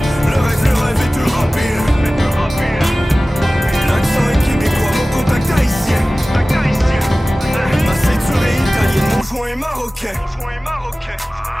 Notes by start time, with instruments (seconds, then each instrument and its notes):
Already playing: clean electric guitar D2 D3, string section F3 D4 A4 D5, sitar F4
0.02 picked electric bass D1, clean electric guitar A3, tambourine
0.20 tambourine
0.34 picked electric bass D1, clean electric guitar A2, floor tom, tambourine
0.50 tambourine
0.65 picked electric bass A1, clean electric guitar D3, kick, mid tom, tambourine
0.82 tambourine
0.95 picked electric bass D2, clean electric guitar A3, floor tom, tambourine
1.25 picked electric bass D1, clean electric guitar D3, snare, tambourine
1.42 floor tom, tambourine
1.57 picked electric bass D1, clean electric guitar A3, tambourine
1.74 tambourine
1.87 picked electric bass D1, clean electric guitar F2, sitar D4, string section C5 G5, kick, floor tom, tambourine
2.18 picked electric bass D1, clean electric guitar G3, floor tom, tambourine
2.49 picked electric bass D1, clean electric guitar C4, tambourine
2.66 tambourine
2.80 picked electric bass D1, clean electric guitar F3, sitar F4, floor tom, mid tom, tambourine
3.11 picked electric bass D1, clean electric guitar G3, kick, mid tom
3.27 tambourine
3.42 picked electric bass D1, clean electric guitar C4, sitar G4, floor tom, tambourine
3.73 picked electric bass D1, clean electric guitar G3, sitar F4, tambourine
3.88 floor tom, tambourine
4.03 picked electric bass D1, clean electric guitar C4, sitar E4, mid tom, tambourine
4.19 mid tom, tambourine
4.34 picked electric bass D1, clean electric guitar F2, sitar D4, kick, floor tom, tambourine
4.65 picked electric bass D1, clean electric guitar G3, sitar E4, floor tom, tambourine
4.81 tambourine
4.95 picked electric bass D1, clean electric guitar C4, tambourine
5.11 tambourine
5.26 picked electric bass D1, clean electric guitar F3, floor tom, mid tom, tambourine
5.41 tambourine
5.57 picked electric bass A1, clean electric guitar G3, kick, mid tom
5.72 tambourine
5.87 picked electric bass D2, clean electric guitar C4, floor tom, tambourine
6.18 picked electric bass D1, clean electric guitar G3, tambourine
6.35 floor tom
6.49 picked electric bass D1, clean electric guitar C4, mid tom, tambourine
6.64 mid tom, tambourine
6.79 picked electric bass D1, clean electric guitar F2, sitar C4, string section D5, kick, floor tom, tambourine
7.10 picked electric bass D1, clean electric guitar G3, floor tom, tambourine
7.26 tambourine
7.41 picked electric bass D1, clean electric guitar C4, tambourine
7.72 picked electric bass D1, clean electric guitar F3, sitar E4, floor tom, mid tom, tambourine
7.88 tambourine
8.03 picked electric bass D1, clean electric guitar G3, kick, mid tom
8.20 sitar D4, tambourine
8.34 picked electric bass D1, clean electric guitar C4, sitar F4, floor tom, tambourine
8.65 picked electric bass D1, clean electric guitar G3, sitar G4, tambourine
8.81 floor tom, tambourine
8.96 picked electric bass D1, clean electric guitar C4, mid tom, tambourine
9.12 mid tom, tambourine